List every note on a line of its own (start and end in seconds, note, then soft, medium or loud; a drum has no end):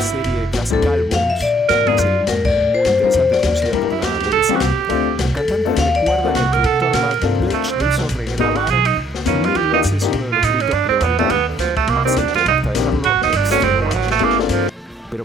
0.00 0.24 G1 medium
0.00 0.50 E4 medium
0.24 0.52 F1 medium
0.24 kick soft
0.24 ride medium
0.53 0.81 A1 medium
0.53 kick soft
0.53 snare medium
0.53 hi-hat pedal soft
0.53 ride medium
0.70 0.81 G3 medium
0.70 0.81 C4 medium
0.70 0.81 D4 medium
0.70 0.81 E4 medium
0.70 0.82 A4 medium
0.70 0.99 A4 medium
0.70 kick medium
0.82 1.11 E2 medium
0.82 kick soft
0.82 ride medium
1.11 1.40 F2 medium
1.11 1.31 F5 loud
1.11 kick soft
1.11 snare medium
1.11 hi-hat pedal medium
1.11 ride medium
1.30 1.41 E5 medium
1.40 1.69 A#2 medium
1.40 2.25 D5 medium
1.40 kick soft
1.40 ride medium
1.68 1.98 G#2 medium
1.68 1.89 A#4 loud
1.68 kick soft
1.68 snare medium
1.68 hi-hat pedal medium
1.68 ride medium
1.87 1.97 G#3 medium
1.87 1.97 B3 medium
1.87 1.98 D4 medium
1.87 1.98 F4 medium
1.87 2.01 G#4 medium
1.87 1.98 A#4 medium
1.87 ride soft
1.98 2.27 F#2 medium
1.98 2.22 F4 medium
1.98 kick soft
1.98 ride medium
2.27 2.56 F2 medium
2.27 2.46 A#4 medium
2.27 kick soft
2.27 snare medium
2.27 hi-hat pedal medium
2.27 ride medium
2.45 2.72 D5 medium
2.45 kick medium
2.45 crash medium
2.57 2.73 D#2 medium
2.74 3.02 C5 medium
2.74 muted upright bass stroke soft
2.85 3.02 G2 medium
2.85 kick soft
2.85 snare medium
2.85 hi-hat pedal medium
2.85 ride medium
3.02 3.13 G3 medium
3.02 3.13 D4 medium
3.02 3.14 D#4 medium
3.02 3.14 F4 medium
3.02 3.14 A#4 medium
3.02 3.34 C5 medium
3.02 muted upright bass stroke soft
3.14 3.43 F2 medium
3.14 kick soft
3.14 ride medium
3.32 3.62 D5 medium
3.32 snare medium
3.43 3.72 D#2 medium
3.43 kick soft
3.43 snare medium
3.43 hi-hat pedal medium
3.43 ride medium
3.53 snare soft
3.62 3.89 A#4 medium
3.62 snare soft
3.62 ride soft
3.72 3.90 E2 medium
3.72 3.89 G3 medium
3.72 3.89 A#3 medium
3.72 3.89 D4 medium
3.72 3.89 E4 medium
3.72 3.90 A#4 medium
3.72 kick soft
3.72 ride medium
3.91 4.06 E4 medium
3.91 muted upright bass stroke soft
4.02 4.31 D2 medium
4.02 4.32 G4 medium
4.02 kick soft
4.02 snare medium
4.02 hi-hat pedal medium
4.02 ride medium
4.12 snare soft
4.20 snare soft
4.20 ride soft
4.31 4.48 C#2 medium
4.31 4.57 A4 loud
4.31 kick soft
4.31 ride medium
4.48 4.59 G3 medium
4.48 4.59 C4 medium
4.48 4.59 C#4 medium
4.48 4.60 F4 medium
4.48 4.60 G4 medium
4.48 muted upright bass stroke soft
4.48 ride soft
4.55 4.63 F#4 medium
4.60 4.77 C2 medium
4.60 5.19 G4 medium
4.60 kick soft
4.60 snare medium
4.60 hi-hat pedal medium
4.60 ride medium
4.77 muted upright bass stroke soft
4.89 5.18 D2 medium
4.89 5.05 A3 medium
4.89 5.06 C4 medium
4.89 5.06 D4 medium
4.89 5.06 F4 medium
4.89 5.06 A4 medium
4.89 kick soft
4.89 ride medium
5.19 5.35 C2 medium
5.19 kick soft
5.19 snare medium
5.19 hi-hat pedal medium
5.19 ride medium
5.36 5.64 A4 medium
5.36 muted upright bass stroke soft
5.36 ride soft
5.48 5.76 F2 medium
5.48 kick soft
5.48 ride medium
5.65 5.76 A3 medium
5.65 5.76 C4 medium
5.65 5.76 D4 medium
5.65 5.76 F4 medium
5.65 5.76 A4 medium
5.76 6.05 D#2 medium
5.76 5.95 F5 loud
5.76 kick soft
5.76 snare medium
5.76 hi-hat pedal medium
5.76 ride medium
5.95 6.06 D5 medium
5.95 ride soft
6.06 6.34 D2 medium
6.06 7.08 F#5 loud
6.06 kick soft
6.06 ride medium
6.24 6.34 A#3 medium
6.24 6.34 C4 medium
6.24 6.34 D4 medium
6.24 6.35 F#4 medium
6.24 6.35 A4 medium
6.35 6.63 C2 medium
6.35 6.54 F#4 medium
6.35 kick soft
6.35 snare medium
6.35 hi-hat pedal medium
6.35 ride medium
6.53 6.67 A#4 loud
6.53 ride soft
6.64 6.92 C3 medium
6.64 6.81 A4 loud
6.64 kick soft
6.64 ride medium
6.82 6.95 A4 medium
6.93 7.21 A#2 medium
6.93 7.23 A#4 medium
6.93 kick soft
6.93 snare medium
6.93 hi-hat pedal medium
6.93 ride medium
7.11 ride soft
7.21 7.50 G2 medium
7.21 7.66 A#3 medium
7.21 7.66 C4 medium
7.21 7.66 D4 medium
7.21 7.66 F4 medium
7.21 7.66 A4 medium
7.21 kick soft
7.21 snare soft
7.21 ride medium
7.40 kick medium
7.50 7.79 D2 medium
7.50 7.71 A3 medium
7.50 kick soft
7.50 hi-hat pedal soft
7.50 ride medium
7.68 7.83 C4 medium
7.68 ride soft
7.80 8.08 C2 medium
7.80 7.98 D4 medium
7.80 kick soft
7.80 ride medium
7.98 8.04 A3 soft
7.98 snare medium
8.09 8.38 A#1 medium
8.09 kick soft
8.09 hi-hat pedal medium
8.09 ride medium
8.27 snare soft
8.27 ride soft
8.38 8.67 G#1 medium
8.38 8.55 A#3 medium
8.38 8.55 B3 medium
8.38 8.55 D#4 medium
8.38 8.58 D#4 medium
8.38 8.55 F#4 medium
8.38 8.56 G#4 medium
8.38 kick soft
8.38 ride medium
8.55 8.72 F#4 medium
8.55 ride soft
8.67 8.96 B1 medium
8.67 8.88 G#4 loud
8.67 kick soft
8.67 hi-hat pedal soft
8.67 ride medium
8.85 8.97 D#4 medium
8.85 ride medium
8.97 9.25 C#2 medium
8.97 kick soft
9.14 snare soft
9.25 9.54 F2 medium
9.25 9.55 B3 medium
9.25 9.55 C#4 medium
9.25 9.46 C#4 medium
9.25 9.55 D#4 medium
9.25 9.56 F4 medium
9.25 9.56 A#4 medium
9.25 kick soft
9.25 hi-hat pedal medium
9.25 ride medium
9.44 9.58 F4 medium
9.44 ride soft
9.55 9.84 D#2 medium
9.55 9.73 G4 medium
9.55 kick soft
9.55 ride medium
9.72 9.83 A#3 medium
9.72 9.83 D4 medium
9.72 9.80 D#4 medium
9.72 9.83 D#4 medium
9.72 9.84 F4 medium
9.72 9.84 G4 medium
9.84 10.13 G2 medium
9.84 kick soft
9.84 hi-hat pedal medium
9.84 ride medium
10.01 10.12 A#3 medium
10.01 10.12 D4 medium
10.01 10.13 D#4 medium
10.01 10.13 F4 medium
10.01 10.13 G4 medium
10.01 snare soft
10.01 ride soft
10.13 10.42 A#2 medium
10.13 kick soft
10.13 ride medium
10.32 10.46 F4 medium
10.42 10.71 A2 medium
10.42 10.62 D#4 medium
10.42 kick soft
10.42 hi-hat pedal medium
10.42 ride medium
10.60 10.75 C#4 medium
10.60 ride soft
10.71 10.88 G2 medium
10.71 10.88 D4 medium
10.71 kick soft
10.71 ride medium
10.89 11.04 C4 medium
10.89 muted upright bass stroke soft
11.01 11.29 E2 medium
11.01 11.18 B3 medium
11.01 kick soft
11.01 hi-hat pedal medium
11.01 ride medium
11.19 11.29 A3 medium
11.19 11.32 A3 medium
11.19 11.29 B3 medium
11.19 11.29 D4 medium
11.19 11.29 F4 medium
11.19 11.30 G4 medium
11.19 ride soft
11.30 11.58 D#2 medium
11.30 11.48 B3 loud
11.30 kick soft
11.30 ride medium
11.48 11.61 D3 soft
11.59 11.87 D2 medium
11.59 11.76 F3 medium
11.59 kick soft
11.59 snare soft
11.59 hi-hat pedal medium
11.59 ride medium
11.76 11.91 A3 medium
11.76 kick medium
11.76 ride soft
11.87 12.16 C2 medium
11.87 12.04 A#3 medium
11.87 kick soft
11.87 ride medium
12.05 12.15 A#3 medium
12.05 12.20 C4 medium
12.05 12.16 C4 medium
12.05 12.16 D4 medium
12.05 12.16 D#4 medium
12.05 12.16 G4 medium
12.16 12.45 D#2 medium
12.16 12.35 D4 medium
12.16 kick soft
12.16 hi-hat pedal medium
12.16 ride medium
12.27 snare soft
12.34 12.46 F4 loud
12.34 snare soft
12.34 ride soft
12.46 12.74 C2 medium
12.46 12.58 D#4 medium
12.46 kick soft
12.46 ride medium
12.64 kick medium
12.74 13.03 A#1 medium
12.74 12.91 A#3 medium
12.74 12.91 C4 medium
12.74 12.91 D4 medium
12.74 12.92 D#4 medium
12.74 12.92 G4 medium
12.74 kick soft
12.74 snare soft
12.74 hi-hat pedal medium
12.74 ride medium
12.93 kick medium
13.04 13.15 A1 medium
13.04 13.21 F#4 medium
13.04 kick soft
13.04 ride medium
13.14 13.23 F#1 medium
13.22 13.33 D1 medium
13.22 13.38 D#4 medium
13.22 snare medium
13.32 13.61 G1 medium
13.32 13.51 D4 medium
13.32 kick soft
13.32 hi-hat pedal medium
13.32 ride medium
13.50 13.61 A3 medium
13.50 13.61 C4 medium
13.50 13.66 C#4 medium
13.50 13.61 D4 medium
13.50 13.62 F#4 medium
13.50 13.62 A4 medium
13.50 snare soft
13.50 ride soft
13.62 13.90 F#1 medium
13.62 13.81 C4 medium
13.62 kick soft
13.62 ride medium
13.81 13.96 D#3 medium
13.91 14.19 A1 medium
13.91 14.11 F#3 medium
13.91 kick soft
13.91 hi-hat pedal medium
13.91 ride medium
14.01 snare soft
14.08 14.25 A3 medium
14.08 snare soft
14.08 ride soft
14.19 14.48 G1 medium
14.19 14.36 A3 medium
14.19 14.36 B3 medium
14.19 14.37 C#4 medium
14.19 14.37 E4 medium
14.19 14.37 G#4 medium
14.19 kick soft
14.19 ride medium
14.24 14.40 A#3 medium
14.30 snare soft
14.38 14.54 D3 soft
14.38 14.64 A#3 medium
14.38 14.64 C4 medium
14.38 14.64 D4 medium
14.38 14.64 F4 medium
14.38 14.64 A4 medium
14.38 snare soft
14.49 14.69 G2 medium
14.49 14.69 F3 medium
14.49 kick soft
14.49 hi-hat pedal medium
14.49 ride medium